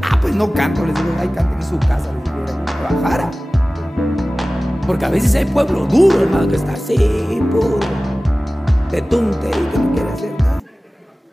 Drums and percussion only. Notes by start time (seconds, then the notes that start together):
0.11 kick, closed hi-hat, tambourine
0.32 closed hi-hat, tambourine
0.75 closed hi-hat, tambourine
0.97 clap, closed hi-hat, tambourine
1.18 closed hi-hat, tambourine
1.40 kick, closed hi-hat
1.61 closed hi-hat, tambourine
1.82 kick, clap, closed hi-hat, tambourine
2.04 closed hi-hat, tambourine
2.25 closed hi-hat
2.47 closed hi-hat, tambourine
2.68 clap, closed hi-hat, tambourine
2.90 closed hi-hat, tambourine
3.11 closed hi-hat
3.33 closed hi-hat, tambourine
3.54 kick, closed hi-hat, tambourine
3.76 closed hi-hat, tambourine
4.18 closed hi-hat, tambourine
4.40 clap, closed hi-hat, tambourine
4.61 closed hi-hat, tambourine
4.83 closed hi-hat
5.04 closed hi-hat, tambourine
5.25 kick, closed hi-hat, tambourine
5.47 closed hi-hat, tambourine
5.68 closed hi-hat
5.90 closed hi-hat, tambourine
6.11 clap, closed hi-hat, tambourine
6.32 closed hi-hat, tambourine
6.54 closed hi-hat
6.76 closed hi-hat, tambourine
6.97 kick, closed hi-hat, tambourine
7.19 closed hi-hat, tambourine
7.61 closed hi-hat, tambourine
7.83 clap, closed hi-hat, tambourine
8.04 closed hi-hat, tambourine
8.25 kick, closed hi-hat
8.47 closed hi-hat, tambourine
8.68 kick, clap, closed hi-hat, tambourine
8.90 closed hi-hat, tambourine
9.11 closed hi-hat
9.32 closed hi-hat, tambourine
9.54 clap, closed hi-hat, tambourine
9.75 closed hi-hat, tambourine
9.97 closed hi-hat
10.18 closed hi-hat, tambourine
10.39 kick, closed hi-hat, tambourine